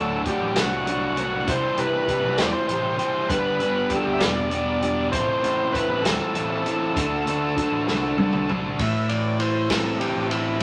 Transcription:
Already playing: D2 D3 F#3 D4 F#4 A4
0.00 A3
0.25 F#3 A3 D4 F#4 G4, kick, closed hi-hat
0.41 A1
0.55 C2 A3 D4 F#4, snare, closed hi-hat
0.86 F#3 A3 D4 F#4, closed hi-hat
1.17 A3 D4 F#4, closed hi-hat
1.46 C2 C3 E3 G3 E4 G4 C5, kick, closed hi-hat
1.76 C3 G3 E4 G4 B4, closed hi-hat
2.07 E3 G3 E4 G4, kick, closed hi-hat
2.24 C2
2.37 E2 G3 E4 G4 C5, snare, closed hi-hat
2.46 D5
2.53 C5
2.68 A1 E3 G3 E4 G4 C5, closed hi-hat
2.97 G3 E4 G4 C5, closed hi-hat
3.28 G1 G2 D3 G3 B3 D4 G4 B4, kick, closed hi-hat
3.59 G1 G3 B3 D4 G4, closed hi-hat
3.90 G3 B3 D4 G4, kick, closed hi-hat
3.96 A4
4.04 D2 G4
4.13 E5
4.19 E1 G3 B3 D4 G4 D5, snare, closed hi-hat
4.50 G3 B3 D4 G4, closed hi-hat
4.81 G3 B3 D4 G4, closed hi-hat
5.10 A1 A2 E3 C4 E4 A4 C5, kick, closed hi-hat
5.41 A2 C4 E4 A4, closed hi-hat
5.72 E3 C4 E4 A4 B4, kick, closed hi-hat
5.89 A1
6.02 D2 E4 A4, snare, closed hi-hat
6.06 C4
6.33 A1 E3 C4 E4 A4, closed hi-hat
6.64 C4 E4 A4, closed hi-hat
6.94 D2 D3 D4 F#4 A4, kick, closed hi-hat
7.26 D2 D4 F#4 A4, closed hi-hat
7.56 D3 D4 F#4 A4, kick, closed hi-hat
7.72 A1
7.87 C2 D4 F#4 A4, snare
8.18 D3 D4 F#4 A4, high tom
8.33 mid tom
8.48 D4 F#4 A4, mid tom
8.79 A1 A2 E5, kick, ride
9.09 A1 D5, ride
9.39 E4 C5, ride
9.69 C4 A4, kick, snare, ride
9.99 G4 A4, ride
10.16 A1
10.28 E4, ride
10.59 G3

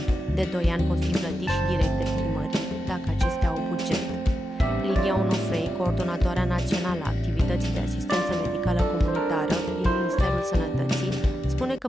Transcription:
Already playing: F#3 C4 D#4 F#4 D5
0.08 muted fingered electric bass stroke, kick, ride, low conga
0.28 D2
0.43 ride, high conga
0.64 muted fingered electric bass stroke, kick
0.78 D#2 D#3 F#3 C4, ride
1.01 snare
1.12 snare, ride, muted conga, high conga
1.30 high conga
1.46 F#1 C5 A5, open hi-hat, ride, low conga
1.81 G1 F3 A3 C4, kick, hi-hat pedal, ride, muted conga, low conga
2.02 snare, ride
2.16 ride, high conga
2.53 snare, ride
2.71 muted conga, high conga
2.87 muted fingered electric bass stroke, ride, low conga
3.07 G1, ride
3.20 C5 G5, kick, ride, muted conga, high conga
3.42 kick
3.56 F3 A3 C4, ride
3.78 snare
3.91 snare, ride, muted conga, high conga
4.09 high conga
4.25 kick, ride, low conga
4.60 A1 G3 B3 C4 D4 G4 E5, kick, ride, low conga
4.80 muted conga
4.90 C#5
4.95 F4 D5, muted fingered electric bass stroke, kick, ride, high conga
5.16 A2
5.31 snare, ride, muted conga
5.50 snare, muted conga, high conga
5.66 muted fingered electric bass stroke, ride, low conga
5.85 A1, ride
6.00 ride, muted conga, high conga
6.20 muted fingered electric bass stroke, kick, muted conga
6.36 B1, ride
6.57 snare
6.70 snare, ride, high conga
6.89 muted conga, high conga
7.05 A1, ride, low conga
7.39 A#1 G3 C4 D4, kick, ride, low conga
7.60 snare, ride
7.74 ride, high conga
8.10 F4 D5, snare, ride, muted conga
8.29 snare, muted conga, high conga
8.45 muted fingered electric bass stroke, ride, low conga
8.65 A#1
8.79 D4 A4, kick, ride, muted conga, high conga
9.00 kick, muted conga
9.08 C5
9.15 D4 A#4, ride
9.50 snare, ride, muted conga, high conga
9.68 muted conga, high conga
9.84 E4 C5, kick, ride, low conga
10.13 C#5
10.18 C2 G4 D5, kick, ride, low conga
10.38 muted conga
10.54 E3 B3 D4, muted fingered electric bass stroke, kick, ride, high conga
10.74 C3
10.89 snare, ride
11.09 snare, high conga
11.24 muted fingered electric bass stroke, kick, ride, low conga
11.43 C2, ride
11.58 ride, muted conga, high conga

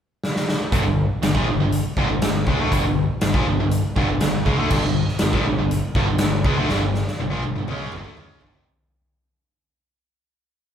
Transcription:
0.23 snare
0.36 snare
0.49 snare
0.72 G1 G2 D3, kick, closed hi-hat
0.84 G1 G2 D3
1.23 G1 G2 D3, snare, closed hi-hat
1.35 A#1 A#2 F3, kick
1.47 G1 G2 D3
1.59 G1 G2 D3
1.72 closed hi-hat
1.97 G1 G2 D3, kick
2.09 G1 G2 D3
2.21 G1 G2 D3, snare, closed hi-hat
2.47 C#2 C#3 G#3, kick
2.58 D2 D3 A3
2.72 G1 G2 D3, kick, closed hi-hat
2.84 G1 G2 D3
3.21 G1 G2 D3, snare, closed hi-hat
3.34 A#1 A#2 F3, kick
3.46 G1 G2 D3
3.59 G1 G2 D3
3.71 closed hi-hat
3.96 G1 G2 D3, kick
4.08 G1 G2 D3
4.20 G1 G2 D3, snare, closed hi-hat
4.46 C#2 C#3 G#3, kick
4.58 D2 D3 A3
4.71 G1 G2 D3, kick, crash
4.83 G1 G2 D3
5.08 snare
5.19 G1 G2 D3, snare, closed hi-hat
5.33 A#1 A#2 F3, kick
5.46 G1 G2 D3
5.58 G1 G2 D3
5.71 closed hi-hat
5.95 G1 G2 D3, kick
6.08 G1 G2 D3
6.18 G1 G2 D3, snare, closed hi-hat
6.44 C#2 C#3 G#3, kick
6.58 D2 D3 A3
6.69 G1 G2 D3, snare
6.82 G1 G2 D3
6.94 snare
7.08 snare
7.19 G1 G2 D3, high tom
7.30 A#1 A#2 F3
7.43 G1 G2 D3, high tom
7.56 G1 G2 D3, mid tom
7.68 C#2 C#3 G#3 C#4, mid tom
7.92 G1 G2 D3, mid tom
8.04 D2 D3 A3, mid tom
8.17 C#2 C#3 G#3 C#4, mid tom
8.41 G1 G2 D3, floor tom
8.53 F1 F2 C3, floor tom

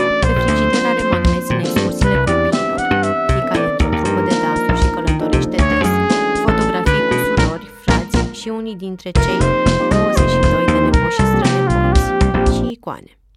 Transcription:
Already playing: E3 A3 C#4 D4 F#4 D5
0.10 muted slap bass stroke
0.22 A#1 C5, kick, closed hi-hat
0.36 A#1
0.48 D2 F3 A#3 C4 D4 A4, closed hi-hat
0.73 F3 A#3 C4 D4 F4, snare, closed hi-hat
0.99 muted slap bass stroke, closed hi-hat
1.12 F2
1.25 kick, snare
1.50 A#2 G5, mid tom
1.62 F3 A#3 C4 D4 A4, snare
1.76 G2 D5, snare
1.89 muted slap bass stroke
2.01 C2 B4, kick, closed hi-hat
2.14 C2
2.26 E2 E3 B3 C4 D4 G4 D5, closed hi-hat
2.52 E3 B3 C4 D4 G4 E5, snare, closed hi-hat
2.78 F#5, muted slap bass stroke, closed hi-hat
2.91 G2
3.03 E5, closed hi-hat
3.29 C3, kick, closed hi-hat
3.41 E3 B3 C4 D4 A4
3.54 A2 D5, closed hi-hat
3.67 muted slap bass stroke
3.80 D#2 A#4, kick, closed hi-hat
3.92 D#2
4.05 G2 F3 A#3 D4 D#4 G4, closed hi-hat
4.30 F3 A#3 D4 D#4 F4, snare, closed hi-hat
4.56 muted slap bass stroke, closed hi-hat
4.69 A#1
4.82 kick, snare, closed hi-hat
5.07 D#3 G5, kick, closed hi-hat
5.19 F3 A#3 D4 D#4 A4
5.33 C3 D#5, kick, closed hi-hat
5.46 muted slap bass stroke
5.58 D2 C#5, kick, closed hi-hat
5.71 D2
5.83 F#2 E3 A3 C#4 D4 F#4 G#4, closed hi-hat
6.09 E3 A3 C#4 D4 F#4, snare, closed hi-hat
6.35 muted slap bass stroke, closed hi-hat
6.48 A1 A4
6.61 closed hi-hat
6.86 D3 B4, kick, closed hi-hat
6.98 E3 A3 C#4 D4 F#4
7.11 B2, closed hi-hat
7.24 muted slap bass stroke
7.37 A#1 A#3 D4 F4 A#4, kick, snare
7.88 A#1 A#3 D4 F4 A#4, kick, snare
8.13 A#1 A#3 D4 F4 A#4, kick, snare
9.15 F1 A#4, kick, crash
9.28 F3 A#3 C4 D#4 G4
9.40 F1 C5, closed hi-hat
9.65 F1, snare, closed hi-hat
9.78 F3 A#3 C4 D#4 G4
9.91 C2 D#5, snare, closed hi-hat
10.16 F1 C5, kick, closed hi-hat
10.30 F3 A#3 C4 D#4 A#4
10.43 F1, kick, snare, closed hi-hat
10.68 D#2, closed hi-hat
10.81 F3 A#3 C4 D#4 G4
10.92 C2 A#4, kick, closed hi-hat
11.18 C2 A4, closed hi-hat
11.32 F3 A#3 C4 D4 G4
11.42 C3 G4, snare, closed hi-hat
11.68 C2 F4, closed hi-hat
11.83 F3 A#3 C4 D4 G4
11.93 A#1 G4, kick, snare, closed hi-hat
12.20 C2, kick, closed hi-hat
12.33 A#1 F3 A#3 C4 D4 G4
12.46 kick, closed hi-hat

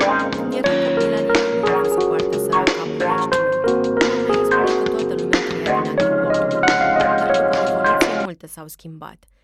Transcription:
Already playing: C#3 G#3 A#3 C4 C#4 D#4 A#4 C5
0.00 G#1 C#4 D#4 G#4 C5, cross-stick, closed hi-hat
0.19 closed hi-hat
0.33 A#1, kick, closed hi-hat
0.52 closed hi-hat
0.64 D#2 F#3 C#4 F4 C#5, kick, crash
0.85 closed hi-hat
0.97 A#4, closed hi-hat
1.17 closed hi-hat
1.29 A#4
1.35 finger snap, muted fingered electric bass stroke, snare, closed hi-hat
1.52 A#1
1.63 G#4, kick, closed hi-hat
1.67 C#4 F#4 A#4 C#5
1.84 closed hi-hat
1.92 G#4
1.98 F#4, closed hi-hat
2.18 kick, closed hi-hat
2.32 C#2, closed hi-hat
2.52 C#4 F#4 A#4 C#5, closed hi-hat
2.67 finger snap, muted clean electric guitar stroke, snare, closed hi-hat
2.86 D#2
3.00 A1 C#4 F#4 A#4 C#5, closed hi-hat
3.18 closed hi-hat
3.32 G#1 C5, kick, closed hi-hat
3.52 closed hi-hat
3.64 A#3 C4 F#4 A#4, closed hi-hat
3.84 closed hi-hat
3.97 A#4
4.01 finger snap, snare, closed hi-hat
4.19 closed hi-hat
4.29 G#4, closed hi-hat
4.34 kick
4.51 G#3 D#4 F#4 C5, closed hi-hat
4.63 F#4, closed hi-hat
4.68 snare
4.86 kick
4.98 F#1, closed hi-hat
5.18 closed hi-hat
5.33 finger snap, snare, closed hi-hat
5.51 A#1, kick
5.66 D2 G#3 D#4 F#4 C5, kick, closed hi-hat
5.85 closed hi-hat
5.98 C#2 C3 F3 G#3 D#4 F4 C#5, kick, closed hi-hat
6.30 D#5, closed hi-hat
6.51 closed hi-hat
6.63 F#5
6.68 finger snap, snare, closed hi-hat
6.81 F5
6.96 D#5, closed hi-hat
7.01 G#3 C#4 F4 C5, kick
7.18 closed hi-hat
7.30 C#5
7.34 closed hi-hat
7.53 kick, snare
7.66 G#1, closed hi-hat
7.84 G#3 C#4 F4 C5, closed hi-hat
8.01 finger snap, muted clean electric guitar stroke, snare, closed hi-hat
8.19 C2, closed hi-hat

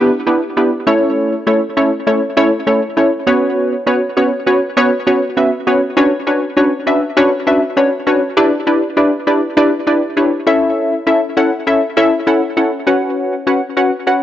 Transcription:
Already playing: B3 D4 E4 G4 B4
0.27 B3 D4 E4 G4 B4
0.57 B3 D4 E4 G4 B4
0.87 A3 C#4 E4 A4 C#5
1.47 A3 C#4 E4 A4 C#5
1.77 A3 C#4 E4 A4 C#5
2.07 A3 C#4 E4 A4 C#5
2.37 A3 C#4 E4 A4 C#5
2.67 A3 C#4 E4 A4 C#5
2.97 A3 C#4 E4 A4 C#5
3.27 B3 C#4 F#4 B4 C#5
3.87 B3 C#4 F#4 B4 C#5
4.17 B3 C#4 F#4 B4 C#5
4.47 B3 C#4 F#4 B4 C#5
4.77 B3 C#4 F#4 B4 C#5
5.07 B3 C#4 F#4 B4 C#5
5.37 B3 C#4 F#4 B4 E5
5.67 B3 C#4 F#4 B4 C#5
5.97 C#4 D4 F#4 B4 C#5
6.27 C#4 D4 F#4 B4 C#5
6.57 C#4 D4 F#4 B4 C#5
6.87 C#4 D4 F#4 B4 E5
7.17 C#4 D4 F#4 B4 C#5
7.47 C#4 D4 F#4 B4 E5
7.77 C#4 D4 F#4 B4 C#5
8.07 C#4 D4 F#4 B4 C#5
8.37 D4 E4 G4 B4 D5
8.67 D4 E4 G4 B4 D5
8.97 D4 E4 G4 B4 D5
9.27 D4 E4 G4 B4 D5
9.57 D4 E4 G4 B4 D5
9.87 D4 E4 G4 B4 D5
10.17 D4 E4 G4 B4 C#5
10.47 C#4 E4 A4 C#5 E5
11.07 C#4 E4 A4 C#5 E5
11.37 C#4 E4 A4 C#5 F#5
11.67 C#4 E4 A4 C#5 E5
11.97 C#4 E4 A4 C#5 E5
12.27 C#4 E4 A4 C#5 F#5
12.57 C#4 E4 A4 C#5 F#5
12.87 C#4 F#4 B4 C#5 F#5
13.47 C#4 F#4 B4 C#5 F#5
13.77 C#4 F#4 B4 C#5 F#5
14.07 C#4 F#4 B4 C#5 F#5

